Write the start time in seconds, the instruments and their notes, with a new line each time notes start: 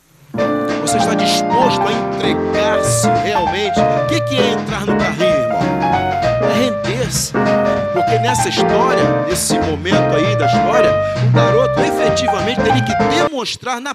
0.34 grand piano A#2 A3
0.38 grand piano C4 D5, brush sweep, kick, snare
0.45 grand piano D4
0.68 kick, snare, hi-hat pedal
0.88 grand piano F5, snare
0.95 grand piano A#2 F3
0.99 grand piano G#3 G5, brush sweep, kick, snare
1.06 grand piano D4
1.19 grand piano F5
1.30 kick, snare, hi-hat pedal
1.50 grand piano A#5, snare
1.59 grand piano D#2 C3 G3 A5, brush sweep, kick, snare
1.64 grand piano F4
1.81 grand piano G5
1.91 kick, snare, hi-hat pedal
2.11 snare
2.22 grand piano F2 D#3 A3 G4, brush sweep, kick, snare
2.53 grand piano D#5, kick, snare, hi-hat pedal
2.73 grand piano D5
2.84 upright bass A#2, brush sweep, kick, snare
3.03 grand piano D3 A3 A#3 F4 F5
3.14 upright bass A2, kick, snare, hi-hat pedal
3.25 upright bass F2
3.34 upright bass D2, grand piano A5, snare
3.45 upright bass F2, grand piano G5, brush sweep, kick, snare
3.65 grand piano F5
3.76 upright bass C3, grand piano D3 A3 A#3 F4 D#5, kick, snare, hi-hat pedal
3.96 grand piano D5, snare
4.07 upright bass A#2, brush sweep, kick, snare
4.37 upright bass G#2, grand piano D3 G#3 A#3 F#4, kick, snare, hi-hat pedal
4.57 snare
4.68 upright bass C#2, brush sweep, kick, snare
4.87 grand piano D3 G#3 A#3 F#4
4.99 upright bass E2, grand piano E5, kick, snare, hi-hat pedal
5.18 grand piano D#5, snare
5.29 upright bass D#2, brush sweep, kick, snare
5.50 grand piano F5
5.60 upright bass C#2, grand piano D#3 F#3 C#4 F4, kick, snare, hi-hat pedal
5.80 grand piano G#5, snare
5.91 upright bass F#1, grand piano F#5, brush sweep, kick, snare
6.10 grand piano F5, snare
6.22 upright bass A#1, grand piano D#5, kick, snare, hi-hat pedal
6.40 grand piano C3 G#3 A#3 G#4 D5, muted upright bass stroke, snare
6.53 upright bass G#1, brush sweep, kick, snare
6.84 upright bass C2, kick, snare, hi-hat pedal
7.03 kick, snare
7.14 upright bass D#2, brush sweep, kick, snare
7.34 grand piano C3 G#3 A#3 F#4, muted upright bass stroke
7.45 upright bass F2, grand piano D#5, kick, snare, hi-hat pedal
7.65 grand piano D5, snare
7.75 upright bass G2, brush sweep, kick, snare
7.96 grand piano F5
8.06 upright bass A#2, kick, snare, hi-hat pedal
8.26 grand piano A5, snare
8.37 upright bass A2, grand piano G5, brush sweep, kick, snare
8.57 grand piano F3 A3 A#3 G4 F5
8.68 upright bass F2, grand piano D#5, kick, snare, hi-hat pedal
8.78 snare
8.87 grand piano D5, muted upright bass stroke, snare
8.99 upright bass C2, grand piano D3 A#3 C4 D#4, brush sweep, kick, snare
9.18 muted upright bass stroke
9.29 upright bass D#2, kick, snare, hi-hat pedal
9.49 grand piano D#3 A3 C4 F4, snare
9.60 upright bass F2, brush sweep, kick, snare
9.91 upright bass C2, grand piano D#3 A3 C4 F4 D#5, kick, snare, hi-hat pedal
10.12 grand piano D5
10.22 upright bass A#1, brush sweep, kick, snare
10.42 grand piano F5
10.53 upright bass A1, grand piano D3 A3 A#3 F4, kick, snare, hi-hat pedal
10.73 grand piano D#5, snare
10.84 upright bass G1, brush sweep, kick, snare
11.15 upright bass B1, kick, snare, hi-hat pedal
11.34 grand piano D#3 A#3 C4 A#4 D5, snare
11.45 upright bass C2, brush sweep, kick, snare
11.76 upright bass D#2, grand piano D#3 A#3 C4 G4, kick, snare, hi-hat pedal
11.96 grand piano D#5, snare
12.07 upright bass F2, brush sweep, kick, snare
12.28 grand piano G5
12.38 upright bass G2, kick, snare, hi-hat pedal
12.57 grand piano D3 A#3 C4 C5, kick, snare
12.69 upright bass A#2, grand piano G5, brush sweep, kick, snare
12.80 upright bass A2
12.90 upright bass F2, grand piano F5
12.99 upright bass A2, grand piano D3 C4 A4 A#4, kick, snare, hi-hat pedal
13.18 grand piano D5, snare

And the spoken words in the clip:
Você está disposto a entregar-se realmente? O que é entrar no carrinho, irmão? É render-se. Porque nessa história, nesse momento aí da história, o garoto efetivamente teria que demonstrar na